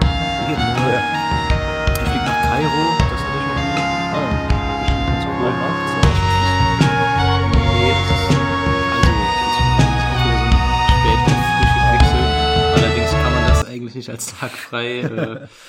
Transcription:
0.02 F#2 F5, kick, floor tom
0.20 D#3
0.38 F#3
0.57 A#3 F#5, floor tom
0.75 D#4 G#5, cross-stick
0.94 A#3
1.12 D#3 A#5
1.31 F#3, floor tom
1.50 D#3 D#5, kick
1.68 A#4
1.87 F#3, kick
2.06 A#3 F#5, floor tom
2.25 D#4 G#5, cross-stick
2.43 A#3, floor tom
2.63 D#3 A#5
2.81 F#3
2.99 C#2 C#5, kick, floor tom
3.18 G#2
3.37 C#3
3.55 F3 F5, floor tom
3.75 G#3, cross-stick
3.93 F3
4.12 G#2 D#5
4.31 C#3, floor tom
4.49 G#2 F5, kick
4.69 G#4
4.87 C#3, kick
5.07 F3, floor tom
5.27 G#3 C#5
5.46 F3
5.65 G#2
5.84 C#3
6.01 F#1 F#2 C#3 F#3 C#4 A#4 C#5 A#5 C#6, kick, floor tom, crash
6.06 A#4 A#5
6.41 C#4
6.59 A#1, floor tom
6.79 A#4 G#5, snare
7.16 F#1 C#4 F#5
7.52 F#1 F#3 C#4 F4 A#4, kick, floor tom
7.56 F5
7.91 F#3
8.10 floor tom
8.29 C#4 C#5, snare
8.64 F#3 C#4 F4 A#4, floor tom
9.01 B1 B2 F#3 B3 F#5 A#5 D#6, kick, floor tom
9.05 D#4 A#4 A#5
9.41 F#4
9.59 B1, floor tom
9.78 D#5 G#5, snare
10.14 B1 F#4 F#5
10.51 F#3 B3 D#4 A#4 A#5, kick, floor tom
10.89 B1 B3, kick
11.08 floor tom
11.26 A#1 F#4 G#5, snare
11.62 B1 B3 D#4 A#4, kick, floor tom
11.99 D2 D3 E3 A3 D4 E5 F#5 A5 E6, kick, floor tom
12.05 A4
12.38 A3
12.56 E2, floor tom
12.74 D4 E5, snare
13.11 D2 E4 C#5
13.48 D2 E3 A3 D4 A4 D5, kick, floor tom

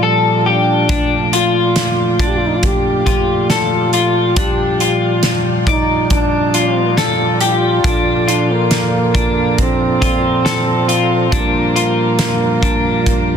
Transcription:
Already playing: A#2 F3 G3 F4 D5
0.03 A4
0.46 D4 G4
0.89 A3 D4, kick, closed hi-hat
1.33 F4, closed hi-hat
1.76 snare, closed hi-hat
2.19 D4, kick, closed hi-hat
2.27 G4
2.37 F4
2.47 D#4
2.56 F4
2.63 G4, kick, closed hi-hat
3.06 F4, kick, closed hi-hat
3.50 F4 A4, snare, closed hi-hat
3.93 F4, closed hi-hat
4.36 G3 D4 G4, kick, closed hi-hat
4.80 F4, closed hi-hat
5.23 snare, closed hi-hat
5.67 D#4 D5, kick, closed hi-hat
6.10 D4, kick, closed hi-hat
6.54 F4, closed hi-hat
6.97 A4, snare, closed hi-hat
7.41 F4 G4, closed hi-hat
7.84 A#2 F3 D4 F4 A4, kick, closed hi-hat
8.28 D4 F4, closed hi-hat
8.52 A#3
8.71 snare, closed hi-hat
9.14 D4, kick, closed hi-hat
9.58 C4, kick, closed hi-hat
10.02 F4, kick, closed hi-hat
10.45 A4, snare, closed hi-hat
10.88 F4, closed hi-hat
11.32 F3 G3 A#3 D4 F4, kick, closed hi-hat
11.76 F4, closed hi-hat
12.19 snare, closed hi-hat
12.63 D4, kick, closed hi-hat
13.06 kick, closed hi-hat

